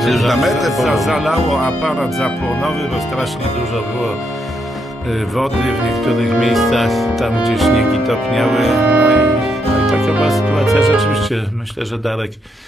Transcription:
0.00 0.81 C#3 soft
0.00 0.86 C#3 medium
0.00 0.33 G#3 medium
0.00 0.28 C#4 soft
0.00 0.29 F4 soft
0.00 0.33 F4 medium
0.00 0.29 G#4 soft
0.08 0.33 A#5 medium
0.29 1.34 G#3 medium
0.29 1.31 C#4 soft
0.29 1.32 F4 soft
0.29 1.34 F4 medium
0.29 1.33 G#4 soft
0.29 1.34 G#5 medium
0.34 frame drum soft
0.60 frame drum soft
0.84 1.35 D#3 medium
0.84 1.32 D#3 medium
0.84 frame drum soft
1.12 frame drum soft
1.32 2.93 F3 medium
1.32 2.85 C4 soft
1.32 3.38 F4 soft
1.32 1.87 F4 medium
1.32 3.39 G#4 soft
1.36 2.87 F3 soft
1.36 1.87 G#3 medium
1.36 1.64 F5 medium
1.36 frame drum medium
1.62 1.89 D#5 medium
1.87 2.39 G#3 medium
1.87 2.38 F4 soft
1.87 2.11 F5 medium
2.12 2.37 G5 medium
2.38 2.90 G#3 medium
2.38 2.90 F4 medium
2.38 2.66 G#5 medium
2.38 frame drum soft
2.64 2.91 G5 medium
2.64 frame drum soft
2.91 3.39 D#3 soft
2.91 3.43 D#3 medium
2.91 3.43 G#3 soft
2.91 3.42 F4 medium
2.91 3.17 F5 medium
2.91 frame drum soft
3.18 3.26 D#5 medium
3.18 frame drum soft
3.40 5.29 C#3 soft
3.40 5.30 C#3 soft
3.40 5.48 C#4 soft
3.40 5.48 F4 soft
3.40 5.49 G#4 soft
3.40 5.24 F5 medium
3.40 frame drum medium
3.44 5.24 G#3 medium
3.44 5.30 F4 medium
4.49 frame drum soft
4.75 frame drum soft
5.01 frame drum soft
5.28 frame drum soft
5.50 7.62 A#2 medium
5.50 7.56 A#2 soft
5.50 7.56 A#3 medium
5.50 7.54 C#4 soft
5.50 5.81 G4 loud
5.54 7.57 C#5 medium
5.54 frame drum medium
5.79 6.03 F4 medium
6.03 6.11 D#4 medium
6.30 6.54 F4 medium
6.55 6.63 G#4 loud
6.55 frame drum soft
6.81 7.32 G4 medium
6.81 frame drum soft
7.09 frame drum medium
7.32 7.57 F4 medium
7.32 frame drum soft
7.58 9.68 C3 medium
7.58 9.62 C3 medium
7.58 8.11 G3 medium
7.58 8.59 C4 medium
7.58 7.83 D#4 loud
7.58 8.60 D#4 soft
7.58 8.11 C5 medium
7.58 frame drum medium
7.83 7.91 D#4 medium
8.10 8.62 G3 medium
8.10 8.36 C4 medium
8.10 8.62 C5 medium
8.37 8.64 C#4 medium
8.62 9.67 G3 medium
8.62 9.62 C4 soft
8.62 9.39 D#4 loud
8.62 9.63 D#4 medium
8.62 9.64 C5 medium
8.62 frame drum soft
8.90 frame drum soft
9.15 frame drum medium
9.39 9.65 G4 medium
9.39 frame drum medium
9.63 11.30 G#2 medium
9.63 11.30 G#3 soft
9.63 11.30 G#3 medium
9.63 11.30 C4 soft
9.63 11.30 D#4 soft
9.63 9.93 G#4 loud
9.63 11.30 C5 medium
9.67 frame drum medium
9.91 10.17 G4 loud
10.16 10.41 F4 medium
10.41 10.68 G4 loud
10.67 10.95 A#4 loud
10.67 frame drum medium
10.94 11.30 G#4 medium
10.94 frame drum medium
11.21 frame drum medium

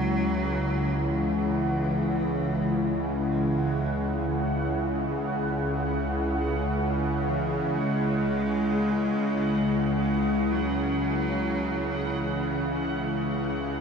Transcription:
0.00 13.81 C#2 medium
0.00 13.81 C#3 medium
0.00 1.09 F#3 loud
0.00 13.81 G#3 medium
0.00 13.81 E4 medium
0.00 13.81 F#5 medium
1.08 3.33 E3 loud
3.32 4.42 G#3 medium
7.20 7.78 E3 medium
7.77 9.97 G#3 loud
9.98 10.53 G#3 loud
10.52 12.19 F#3 loud
12.17 13.29 E3 medium

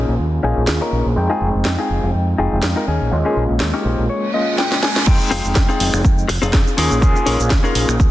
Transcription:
0.00 0.41 A#3 medium
0.00 0.14 C#4 medium
0.00 0.41 C#4 medium
0.00 0.14 D#4 medium
0.00 0.41 F4 medium
0.00 0.14 G#4 medium
0.00 0.41 G#4 loud
0.08 0.16 A#1 medium
0.19 0.38 D#2 medium
0.43 0.53 A#1 medium
0.43 1.14 A#3 medium
0.43 0.62 C#4 loud
0.43 1.14 C#4 medium
0.43 0.63 D#4 medium
0.43 1.14 F4 medium
0.43 1.15 G#4 medium
0.43 0.63 G#4 loud
0.57 0.65 A#1 medium
0.67 0.78 D#2 medium
0.67 snare loud
0.81 1.06 C#4 medium
0.81 1.06 D#4 medium
0.81 1.06 A#4 medium
0.92 1.02 A#1 medium
1.06 1.14 A#1 medium
1.16 1.27 F2 medium
1.16 2.36 G#3 medium
1.16 2.36 C4 medium
1.16 2.36 D#4 medium
1.16 2.36 G5 loud
1.30 1.48 D#4 loud
1.30 1.48 F4 loud
1.30 1.48 G#4 loud
1.41 1.51 F1 medium
1.55 1.63 F1 medium
1.65 1.75 F2 medium
1.65 muted clean electric guitar stroke soft
1.65 snare loud
1.79 2.09 D#4 medium
1.79 2.09 F4 medium
1.79 2.09 G#4 loud
1.90 2.00 F1 medium
2.03 2.11 F1 loud
2.15 2.33 F2 medium
2.38 2.49 F1 medium
2.38 2.86 G#3 medium
2.38 2.86 C4 medium
2.38 2.58 D#4 loud
2.38 2.86 D#4 medium
2.38 2.58 F4 loud
2.38 2.58 G#4 loud
2.38 2.86 G5 medium
2.52 2.60 F1 medium
2.63 2.73 F2 loud
2.63 snare loud
2.76 2.86 D#4 medium
2.76 2.87 F4 medium
2.76 2.88 A#4 medium
2.87 2.97 D#2 medium
2.87 3.17 C#4 medium
2.87 3.17 D#4 medium
2.87 3.18 G#4 loud
3.01 3.09 A#1 medium
3.11 3.22 D#2 medium
3.11 4.32 G#3 loud
3.11 4.31 A#3 medium
3.11 4.31 C#4 medium
3.11 4.32 F4 medium
3.25 3.43 C#4 loud
3.25 3.43 D#4 medium
3.25 3.43 G#4 loud
3.37 3.46 A#1 medium
3.50 3.58 A#1 medium
3.60 3.71 D#2 medium
3.60 muted clean electric guitar stroke soft
3.60 snare loud
3.74 4.04 C#4 medium
3.74 4.04 D#4 medium
3.74 4.04 G4 loud
3.85 3.95 A#1 medium
3.85 4.08 C5 medium
3.99 4.07 A#1 medium
4.10 4.32 C#5 medium
4.10 reverse cymbal medium
4.33 5.05 G#3 medium
4.33 5.04 A#3 medium
4.33 5.04 C#4 medium
4.33 5.05 F4 medium
4.33 4.57 D#5 medium
4.58 4.81 G5 medium
4.58 snare medium
4.72 snare medium
4.83 5.05 G#5 medium
4.83 snare medium
4.96 snare medium
5.06 5.17 F2 medium
5.06 6.26 G#3 loud
5.06 6.26 C4 medium
5.06 6.27 D#4 medium
5.06 6.27 G5 loud
5.06 kick loud
5.06 crash loud
5.06 shaker medium
5.21 shaker soft
5.31 5.41 F1 medium
5.31 5.45 C4 loud
5.31 5.45 D#4 medium
5.31 5.45 F4 medium
5.31 5.45 G#4 loud
5.31 open hi-hat loud
5.45 5.53 F1 medium
5.45 shaker medium
5.55 5.66 F2 medium
5.55 muted clean electric guitar stroke soft
5.55 kick loud
5.55 snare loud
5.55 shaker medium
5.69 5.99 C4 medium
5.69 5.99 D#4 medium
5.69 5.99 F4 medium
5.69 5.99 G#4 loud
5.69 shaker soft
5.80 5.90 F1 loud
5.80 open hi-hat loud
5.94 6.02 F1 loud
5.94 finger snap medium
5.94 shaker medium
6.05 6.23 F2 medium
6.05 kick loud
6.05 shaker medium
6.18 shaker soft
6.28 6.39 F1 medium
6.28 finger snap medium
6.28 muted clean electric guitar stroke loud
6.28 open hi-hat loud
6.42 6.51 F1 loud
6.42 6.77 C4 medium
6.42 6.76 D#4 medium
6.42 6.78 F4 medium
6.42 6.77 G#4 medium
6.42 shaker medium
6.53 6.63 F2 medium
6.53 kick loud
6.53 snare loud
6.53 shaker medium
6.67 shaker soft
6.77 6.88 D#2 medium
6.77 6.99 A#3 medium
6.77 7.18 C#4 loud
6.77 7.00 C#4 medium
6.77 7.18 D#4 medium
6.77 7.00 F4 medium
6.77 7.18 G#4 medium
6.77 7.00 G#4 medium
6.77 7.18 A#4 medium
6.77 open hi-hat loud
6.91 6.99 A#1 medium
6.91 shaker medium
7.01 8.10 A#3 loud
7.01 8.10 C#4 medium
7.01 8.10 F4 medium
7.01 8.10 G#4 loud
7.01 kick loud
7.01 shaker medium
7.16 shaker soft
7.26 7.36 A#1 medium
7.26 7.40 C#4 loud
7.26 7.40 D#4 loud
7.26 7.40 G#4 loud
7.26 7.40 A#4 loud
7.26 open hi-hat loud
7.40 7.48 A#1 medium
7.40 shaker medium
7.50 kick loud
7.50 snare loud
7.50 shaker medium
7.64 7.94 C#4 loud
7.64 7.94 D#4 medium
7.64 7.94 G#4 medium
7.64 7.95 A#4 medium
7.64 shaker soft
7.75 7.85 A#1 loud
7.75 open hi-hat loud
7.89 7.97 A#1 loud
7.89 finger snap medium
7.89 shaker medium
8.00 kick loud
8.00 shaker medium

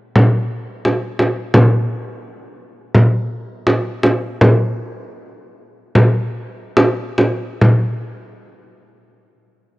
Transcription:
0.16 frame drum medium
0.85 frame drum medium
1.19 frame drum medium
1.54 frame drum loud
2.95 frame drum medium
3.67 frame drum medium
4.03 frame drum medium
4.41 frame drum medium
5.95 frame drum medium
6.77 frame drum medium
7.18 frame drum medium
7.61 frame drum medium

